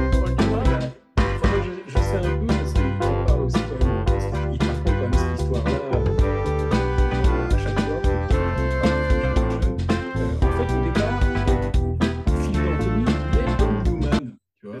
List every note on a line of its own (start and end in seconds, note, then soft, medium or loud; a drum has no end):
0.00 0.20 C2 loud
0.00 0.39 C5 loud
0.12 0.31 C4 medium
0.12 0.31 E4 medium
0.12 0.31 B4 medium
0.12 kick loud
0.12 closed hi-hat medium
0.25 0.37 B1 medium
0.25 closed hi-hat soft
0.38 0.61 G1 medium
0.38 0.48 G3 medium
0.38 0.57 C4 loud
0.38 0.49 C4 medium
0.38 0.57 E4 loud
0.38 0.49 E4 medium
0.38 0.57 A4 loud
0.38 0.49 B4 medium
0.38 snare medium
0.38 closed hi-hat medium
0.65 0.88 C3 medium
0.65 0.74 G3 medium
0.65 0.83 C4 medium
0.65 0.73 E4 medium
0.65 0.84 E4 medium
0.65 0.84 B4 loud
0.65 0.74 B4 loud
0.65 kick medium
0.65 closed hi-hat medium
0.80 snare soft
1.17 1.35 G1 loud
1.17 1.31 B2 medium
1.17 1.31 G3 loud
1.17 1.36 G3 loud
1.17 1.36 D4 medium
1.17 1.35 F4 medium
1.17 1.31 F4 loud
1.17 1.36 F4 medium
1.17 1.35 G4 medium
1.17 1.31 B4 medium
1.17 1.36 B4 medium
1.17 kick loud
1.17 snare loud
1.17 crash medium
1.43 1.62 G1 loud
1.43 1.57 B2 loud
1.43 1.61 G3 loud
1.43 1.58 G3 loud
1.43 1.62 D4 loud
1.43 1.62 F4 loud
1.43 1.58 F4 medium
1.43 1.62 F4 loud
1.43 1.62 G4 medium
1.43 1.62 B4 loud
1.43 1.58 B4 loud
1.43 kick loud
1.43 snare loud
1.43 crash medium
1.95 2.19 G1 medium
1.95 2.18 G2 medium
1.95 2.14 F4 loud
1.95 2.15 G4 medium
1.95 2.15 B4 loud
1.95 kick loud
1.95 closed hi-hat medium
2.22 2.46 D2 medium
2.22 2.32 G3 medium
2.22 2.41 F4 medium
2.22 2.32 F4 medium
2.22 2.41 G4 medium
2.22 2.42 B4 medium
2.22 2.32 B4 loud
2.22 closed hi-hat medium
2.49 2.72 D2 medium
2.49 2.59 G3 medium
2.49 2.61 G3 medium
2.49 2.59 D4 medium
2.49 2.68 F4 medium
2.49 2.60 F4 medium
2.49 2.61 F4 medium
2.49 2.68 G4 medium
2.49 2.68 B4 medium
2.49 2.61 B4 medium
2.49 2.60 B4 medium
2.49 snare medium
2.49 closed hi-hat medium
2.75 2.98 G2 loud
2.75 3.14 G3 medium
2.75 2.94 F4 medium
2.75 3.14 F4 medium
2.75 2.94 G4 medium
2.75 2.94 B4 medium
2.75 3.14 B4 medium
2.75 kick medium
2.75 closed hi-hat medium
3.00 3.25 G1 medium
3.00 3.23 F2 medium
3.00 3.20 F4 loud
3.00 3.20 G4 loud
3.00 3.20 B4 loud
3.00 closed hi-hat medium
3.27 3.54 B1 medium
3.27 3.46 F4 medium
3.27 3.47 G4 medium
3.27 3.47 B4 medium
3.27 kick medium
3.27 closed hi-hat medium
3.54 3.77 A1 medium
3.54 3.64 G3 medium
3.54 3.65 D4 medium
3.54 3.73 F4 medium
3.54 3.65 F4 medium
3.54 3.73 G4 medium
3.54 3.73 B4 medium
3.54 3.65 B4 medium
3.54 snare loud
3.54 closed hi-hat medium
3.81 4.04 F#1 medium
3.81 4.02 A2 medium
3.81 3.99 F4 medium
3.81 3.99 G4 medium
3.81 4.00 B4 loud
3.81 kick medium
3.81 closed hi-hat medium
4.06 4.30 G1 loud
4.06 4.28 G2 medium
4.06 4.26 F4 loud
4.06 4.26 G4 medium
4.06 4.26 B4 loud
4.06 kick loud
4.06 closed hi-hat medium
4.32 4.56 D2 medium
4.32 4.42 G3 medium
4.32 4.52 F4 medium
4.32 4.43 F4 medium
4.32 4.52 G4 medium
4.32 4.43 B4 medium
4.32 4.52 D5 medium
4.32 closed hi-hat medium
4.59 4.83 D2 medium
4.59 4.70 G3 medium
4.59 4.72 G3 medium
4.59 4.70 D4 medium
4.59 4.78 F4 medium
4.59 4.72 F4 medium
4.59 4.70 F4 medium
4.59 4.79 G4 medium
4.59 4.79 B4 medium
4.59 4.72 B4 medium
4.59 4.71 B4 medium
4.59 snare medium
4.59 closed hi-hat medium
4.74 closed hi-hat medium
4.85 5.10 G2 medium
4.85 5.25 G3 medium
4.85 5.05 F4 medium
4.85 5.25 F4 medium
4.85 5.05 G4 medium
4.85 5.05 B4 medium
4.85 5.25 B4 medium
4.85 kick medium
4.85 closed hi-hat medium
5.12 5.36 E2 medium
5.12 5.34 B2 medium
5.12 5.31 F4 loud
5.12 5.31 G4 loud
5.12 5.32 B4 loud
5.12 kick medium
5.12 closed hi-hat medium
5.38 5.74 D2 medium
5.38 5.58 F4 medium
5.38 5.58 G4 medium
5.38 5.58 B4 medium
5.38 closed hi-hat medium
5.54 snare soft
5.54 closed hi-hat soft
5.65 5.75 G3 medium
5.65 5.76 D4 medium
5.65 5.84 F4 medium
5.65 5.76 F4 medium
5.65 5.84 G4 medium
5.65 5.84 B4 medium
5.65 5.76 B4 medium
5.65 snare medium
5.90 6.04 C2 medium
5.90 6.10 F4 medium
5.90 6.10 G4 medium
5.90 6.76 A4 medium
5.90 6.10 B4 medium
5.90 mid tom medium
6.06 6.17 F#1 medium
6.06 floor tom medium
6.17 6.42 G1 loud
6.17 6.40 G2 medium
6.17 6.69 G3 medium
6.17 6.37 D4 medium
6.17 6.37 G4 medium
6.17 6.69 G4 loud
6.17 6.37 B4 medium
6.17 kick loud
6.17 closed hi-hat medium
6.44 6.68 D2 medium
6.44 6.63 D4 medium
6.44 6.64 G4 medium
6.44 6.64 B4 medium
6.44 closed hi-hat medium
6.59 closed hi-hat soft
6.71 7.06 B1 medium
6.71 6.81 B3 medium
6.71 7.47 B3 loud
6.71 6.90 D4 medium
6.71 6.81 D4 medium
6.71 6.90 G4 medium
6.71 6.82 G4 medium
6.71 7.30 G4 medium
6.71 7.47 B4 loud
6.71 6.91 B4 medium
6.71 6.82 B4 medium
6.71 snare medium
6.71 closed hi-hat medium
6.98 7.17 D4 medium
6.98 7.17 G4 medium
6.98 7.17 B4 medium
6.98 kick medium
6.98 closed hi-hat medium
7.11 7.46 B1 medium
7.11 7.19 B3 soft
7.11 7.19 D4 soft
7.11 7.19 G4 soft
7.11 7.19 B4 medium
7.11 snare soft
7.24 7.45 A2 medium
7.24 7.43 D4 medium
7.24 7.44 G4 medium
7.24 7.44 B4 loud
7.24 kick medium
7.24 closed hi-hat medium
7.28 7.55 F4 medium
7.50 7.96 G1 medium
7.50 7.70 D4 medium
7.50 7.70 G4 medium
7.50 8.32 G4 medium
7.50 7.70 B4 medium
7.50 kick medium
7.50 closed hi-hat medium
7.66 snare soft
7.76 7.87 B3 medium
7.76 7.87 D4 medium
7.76 7.96 D4 medium
7.76 7.87 G4 medium
7.76 7.96 G4 medium
7.76 7.87 B4 medium
7.76 7.96 B4 medium
7.76 snare loud
7.76 closed hi-hat medium
8.04 8.27 E1 medium
8.04 8.25 G2 medium
8.04 8.23 D4 medium
8.04 8.23 G4 medium
8.04 8.23 B4 medium
8.04 kick medium
8.04 closed hi-hat medium
8.30 8.53 F1 medium
8.30 8.52 F2 medium
8.30 8.80 A3 loud
8.30 8.49 C4 medium
8.30 8.49 F4 medium
8.30 8.49 A4 medium
8.30 8.80 A4 loud
8.30 kick loud
8.30 closed hi-hat medium
8.34 9.87 C5 loud
8.56 8.79 C2 medium
8.56 8.76 C4 medium
8.56 8.76 F4 medium
8.56 8.76 A4 medium
8.56 closed hi-hat medium
8.70 closed hi-hat soft
8.83 9.17 D2 medium
8.83 9.02 C4 medium
8.83 8.93 C4 medium
8.83 9.58 D4 loud
8.83 9.02 F4 medium
8.83 8.93 F4 medium
8.83 9.02 A4 medium
8.83 8.93 A4 medium
8.83 8.93 C5 medium
8.83 9.59 D5 loud
8.83 snare medium
8.83 closed hi-hat medium
9.09 9.28 C4 medium
9.09 9.28 F4 medium
9.09 9.28 A4 medium
9.09 kick medium
9.09 closed hi-hat medium
9.23 9.34 C2 medium
9.23 9.31 C4 soft
9.23 9.31 F4 soft
9.23 9.31 A4 medium
9.23 9.31 C5 medium
9.36 9.57 A2 medium
9.36 9.55 C4 loud
9.36 9.55 F4 loud
9.36 9.55 A4 loud
9.36 kick loud
9.36 closed hi-hat medium
9.50 closed hi-hat soft
9.62 9.81 C4 medium
9.62 9.81 F4 medium
9.62 9.81 A4 medium
9.62 kick medium
9.62 closed hi-hat medium
9.76 9.99 F1 medium
9.76 snare soft
9.89 10.26 C4 loud
9.89 10.08 C4 medium
9.89 9.99 C4 medium
9.89 9.99 F4 medium
9.89 10.08 F4 medium
9.89 10.08 A4 medium
9.89 9.99 A4 medium
9.89 10.26 C5 loud
9.89 9.99 C5 medium
9.89 snare loud
9.89 closed hi-hat medium
10.15 10.26 A1 medium
10.15 10.34 C4 medium
10.15 10.34 F4 medium
10.15 10.34 A4 loud
10.15 open hi-hat soft
10.29 10.40 D#1 medium
10.42 10.65 E1 loud
10.42 10.63 E2 medium
10.42 10.92 G3 medium
10.42 10.61 B3 loud
10.42 10.61 E4 medium
10.42 10.92 G4 loud
10.42 10.61 G4 loud
10.42 kick loud
10.42 closed hi-hat medium
10.68 10.91 B1 medium
10.68 10.87 B3 medium
10.68 10.87 E4 medium
10.68 10.87 G4 medium
10.68 closed hi-hat medium
10.95 11.29 G1 medium
10.95 11.70 B3 loud
10.95 11.05 B3 medium
10.95 11.14 B3 medium
10.95 11.05 E4 medium
10.95 11.14 E4 medium
10.95 11.14 G4 medium
10.95 11.05 G4 medium
10.95 11.70 B4 loud
10.95 11.05 B4 medium
10.95 snare medium
10.95 closed hi-hat medium
11.21 11.40 B3 medium
11.21 11.40 E4 medium
11.21 11.40 G4 medium
11.21 kick medium
11.21 closed hi-hat medium
11.35 11.69 G1 medium
11.35 11.43 B3 soft
11.35 11.43 E4 medium
11.35 11.43 G4 medium
11.35 11.42 B4 medium
11.35 snare soft
11.47 11.69 G2 medium
11.47 11.66 B3 loud
11.47 11.66 E4 loud
11.47 11.67 G4 loud
11.47 kick medium
11.47 closed hi-hat medium
11.62 closed hi-hat soft
11.74 12.20 E1 medium
11.74 11.93 B3 medium
11.74 11.93 E4 medium
11.74 11.93 G4 medium
11.74 kick medium
11.74 closed hi-hat medium
12.00 12.19 B3 medium
12.00 12.10 B3 medium
12.00 12.19 E4 medium
12.00 12.11 E4 medium
12.00 12.20 G4 medium
12.00 12.11 G4 medium
12.00 12.11 B4 loud
12.00 snare loud
12.00 closed hi-hat medium
12.26 12.50 D2 medium
12.26 12.49 F2 medium
12.26 12.69 A3 medium
12.26 12.69 D4 medium
12.26 12.69 F4 loud
12.26 kick loud
12.26 closed hi-hat medium
12.53 12.76 D2 medium
12.53 12.75 D2 medium
12.53 13.04 A3 loud
12.53 13.04 A4 loud
12.53 closed hi-hat medium
12.79 13.03 A1 medium
12.79 12.98 A3 medium
12.79 12.98 D4 medium
12.79 12.98 F4 loud
12.79 closed hi-hat medium
13.06 13.40 D2 medium
13.06 13.25 A3 medium
13.06 13.16 A3 medium
13.06 13.82 C4 loud
13.06 13.25 D4 medium
13.06 13.17 D4 medium
13.06 13.25 F4 medium
13.06 13.17 F4 medium
13.06 13.17 A4 medium
13.06 13.81 C5 loud
13.06 snare medium
13.06 closed hi-hat medium
13.32 13.51 A3 medium
13.32 13.51 D4 medium
13.32 13.52 F4 medium
13.32 kick medium
13.32 closed hi-hat medium
13.46 13.57 B1 medium
13.46 13.54 A3 soft
13.46 13.54 D4 soft
13.46 13.54 F4 medium
13.46 13.54 A4 medium
13.46 snare soft
13.59 13.93 A1 medium
13.59 13.80 A2 medium
13.59 13.78 A3 loud
13.59 13.78 D4 loud
13.59 13.78 G4 loud
13.59 kick medium
13.59 closed hi-hat medium
13.85 14.04 A3 medium
13.85 14.05 D4 medium
13.85 14.05 F4 medium
13.85 kick medium
13.85 closed hi-hat medium
13.98 14.19 C2 medium
13.98 snare soft
14.12 14.19 A3 medium
14.12 14.19 D4 medium
14.12 14.19 D4 loud
14.12 14.19 F4 medium
14.12 14.19 A4 medium
14.12 14.19 D5 loud
14.12 snare loud
14.12 closed hi-hat medium